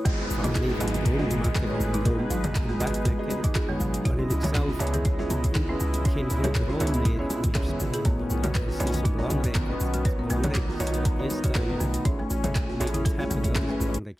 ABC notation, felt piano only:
X:1
M:4/4
L:1/16
Q:"Swing 16ths" 1/4=120
K:G#phr
V:1 name="Felt piano"
[B,FGd] z2 [B,FGd]2 z [B,FGd]3 [B,FGd]2 [B,FGd]2 [B,FGc]3 | [B,FGd] z2 [B,FGd]2 z [B,FGd]3 [B,FGd]2 [B,FGd]2 [B,FGc]3 | [B,EGc] z2 [B,EGc]2 z [B,EGc]3 [B,EGc]2 [B,EGc]2 [B,EGB]3 | [B,EGc] z2 [B,EGc]2 z [B,EGc]3 [B,EGc]2 z [B,EGc]4 |
[B,DFc] z2 [B,DFc]2 z [B,DFc]3 [B,DFc]2 [B,DFc]2 [B,DFB]3 | [B,DFc] z2 [B,DFc]2 z [B,DFc]3 [B,DFc]2 [B,DFc]2 [B,DFB]3 | [A,EGc] z2 [A,EGc]2 z [A,EGc]3 [A,EGc]2 [A,EGc]2 [A,EGB]3 |]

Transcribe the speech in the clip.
van mijn leven een droom gemaakt en van mijn droom een werkelijkheid, waarin ik zelf geen grote rol meer, meer speel, omdat dat is niet zo belangrijk. Het, het belangrijkste is dat je make it happen, dat is belangrijk.